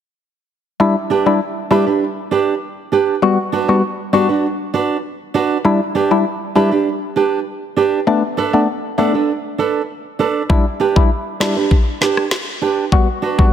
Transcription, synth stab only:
0.80 0.95 G3 medium
0.80 0.96 D4 medium
0.80 0.96 E4 loud
1.26 1.40 G3 medium
1.26 1.40 D4 medium
1.26 1.40 E4 medium
1.71 1.86 G3 medium
1.71 1.86 D4 medium
1.71 1.87 E4 medium
3.22 3.38 G3 medium
3.22 3.38 B3 medium
3.22 3.38 F#4 loud
3.69 3.82 G3 medium
3.69 3.83 B3 medium
3.69 3.83 F#4 medium
4.13 4.29 G3 medium
4.13 4.29 B3 medium
4.13 4.29 F#4 medium
5.65 5.80 G3 medium
5.65 5.80 D4 medium
5.65 5.81 E4 loud
6.11 6.25 G3 medium
6.11 6.25 D4 medium
6.11 6.25 E4 medium
6.56 6.71 G3 medium
6.56 6.71 D4 medium
6.56 6.71 E4 medium
8.07 8.23 A3 medium
8.07 8.23 B3 medium
8.07 8.23 D4 loud
8.53 8.67 A3 medium
8.53 8.67 B3 medium
8.53 8.68 D4 medium
8.98 9.14 A3 medium
8.98 9.14 B3 medium
8.98 9.14 D4 medium
10.50 10.65 G3 medium
10.50 10.65 D4 medium
10.50 10.65 E4 loud
10.96 11.10 G3 medium
10.96 11.10 D4 medium
10.96 11.10 E4 medium
11.40 11.56 G3 medium
11.40 11.56 D4 medium
11.40 11.56 E4 medium
12.92 13.08 G3 medium
12.92 13.08 B3 medium
12.92 13.08 F#4 loud
13.38 13.52 G3 medium
13.38 13.52 B3 medium
13.38 13.52 F#4 medium

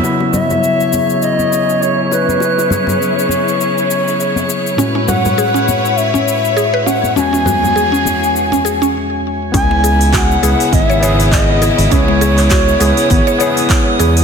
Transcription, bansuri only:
0.33 1.18 E5 loud
1.22 1.84 D#5 medium
1.82 2.11 C#5 medium
2.11 3.26 B4 medium
5.08 5.99 F#5 medium
5.97 6.88 E5 loud
6.86 7.16 F#5 medium
7.17 8.91 G#5 loud
7.17 7.21 A5 loud
9.55 10.15 G#5 loud
10.15 10.75 F#5 loud
10.15 10.19 G#5 medium
10.74 11.34 E5 loud
11.33 11.94 D#5 medium
11.92 14.00 C#5 loud

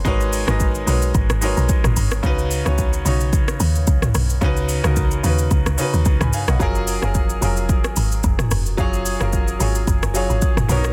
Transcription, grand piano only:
0.00 0.05 G#3 medium
0.00 0.05 D#4 medium
0.00 0.06 F#4 medium
0.00 0.07 A#4 medium
0.00 0.07 B4 medium
0.00 0.08 C#5 medium
0.00 0.50 D#5 medium
0.05 0.38 G#3 loud
0.05 0.39 D#4 loud
0.05 0.39 F#4 loud
0.05 0.39 A#4 loud
0.05 0.40 B4 loud
0.05 0.40 C#5 loud
0.47 0.80 G#3 medium
0.47 0.80 D#4 medium
0.47 0.80 F#4 medium
0.47 0.80 A#4 medium
0.47 0.81 B4 medium
0.47 0.81 D#5 medium
0.86 1.32 G#3 medium
0.86 1.32 D#4 medium
0.86 1.32 F#4 medium
0.86 1.33 A#4 medium
0.86 1.33 B4 medium
0.86 1.33 C#5 medium
1.41 2.08 G#3 medium
1.41 2.08 D#4 medium
1.41 2.09 F#4 medium
1.41 2.09 A#4 medium
1.41 2.09 B4 medium
1.41 2.10 C#5 loud
2.23 2.57 C#3 loud
2.23 2.57 C#4 loud
2.23 2.57 D#4 loud
2.23 2.58 F#4 loud
2.23 2.58 B4 loud
2.65 2.98 C#3 medium
2.65 2.98 C#4 medium
2.65 2.99 D#4 medium
2.65 2.99 F#4 medium
2.65 2.99 C#5 medium
3.05 3.93 C#3 medium
3.05 3.93 C#4 medium
3.05 3.94 D#4 medium
3.05 3.94 F#4 medium
3.05 3.95 C#5 medium
4.41 4.75 C#3 loud
4.41 4.75 C#4 loud
4.41 4.76 D#4 loud
4.41 4.76 F#4 loud
4.41 4.76 B4 loud
4.83 5.16 C#3 medium
4.83 5.16 C#4 medium
4.83 5.17 D#4 medium
4.83 5.17 F#4 medium
4.83 5.18 A#4 medium
5.23 5.68 C#3 medium
5.23 5.69 C#4 medium
5.23 5.69 D#4 medium
5.23 5.69 F#4 medium
5.23 5.70 B4 medium
5.78 6.44 C#3 medium
5.78 6.45 C#4 medium
5.78 6.45 D#4 medium
5.78 6.46 F#4 medium
5.78 6.46 B4 loud
6.21 6.32 G#5 medium
6.21 6.33 B5 medium
6.34 6.48 F5 medium
6.34 6.48 G#5 medium
6.49 6.74 D#5 medium
6.49 6.74 F#5 medium
6.59 6.93 F#3 loud
6.59 6.93 C#4 loud
6.59 6.94 F4 loud
6.59 6.94 G#4 loud
6.59 6.95 A#4 loud
7.02 7.34 F#3 medium
7.02 7.35 C#4 medium
7.02 7.35 F4 medium
7.02 7.35 G#4 medium
7.02 7.36 A#4 medium
7.41 8.29 F#3 medium
7.41 8.30 C#4 medium
7.41 8.30 F4 medium
7.41 8.31 G#4 medium
7.41 8.31 A#4 medium
8.77 9.11 F#3 loud
8.77 9.11 C#4 loud
8.77 9.12 F4 loud
8.77 9.12 G#4 loud
8.77 9.13 C#5 loud
9.20 9.52 F#3 medium
9.20 9.53 C#4 medium
9.20 9.53 F4 medium
9.20 9.54 G#4 medium
9.20 9.54 A#4 medium
9.59 10.04 F#3 medium
9.59 10.05 C#4 medium
9.59 10.05 F4 medium
9.59 10.06 G#4 medium
9.59 10.06 C#5 medium
10.14 10.69 F#3 medium
10.14 10.68 C#4 medium
10.14 10.70 F4 medium
10.14 10.70 G#4 medium
10.14 10.70 C#5 loud
10.68 10.92 B2 medium
10.68 10.92 B3 medium
10.68 10.77 C#4 medium
10.68 10.92 A#4 medium
10.68 10.92 C#5 loud
10.76 10.92 D#4 medium

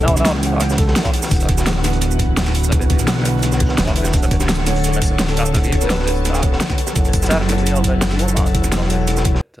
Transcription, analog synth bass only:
0.00 0.18 E1 loud
0.17 0.95 C#2 loud
1.31 2.71 D1 loud
2.72 3.00 D1 loud
2.99 3.42 B1 loud
3.43 3.77 B1 medium
3.78 4.12 E1 loud
4.14 5.53 D1 loud
5.55 5.80 D1 loud
5.82 6.59 D1 loud
6.96 8.36 F#1 loud
8.37 8.65 F#1 loud
8.64 9.41 E1 loud

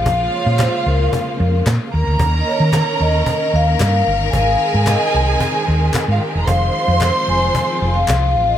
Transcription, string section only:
0.00 1.89 F3 medium
0.00 1.89 G#3 medium
0.00 1.89 F4 medium
0.05 1.91 C#3 medium
0.05 4.29 A#3 medium
1.92 8.57 D#3 medium
1.92 4.31 C#4 medium
1.92 6.43 A#4 loud
4.33 8.57 G#3 medium
4.33 6.45 C4 medium
6.48 8.57 F3 medium
6.48 8.57 C4 medium
6.48 8.57 F4 medium

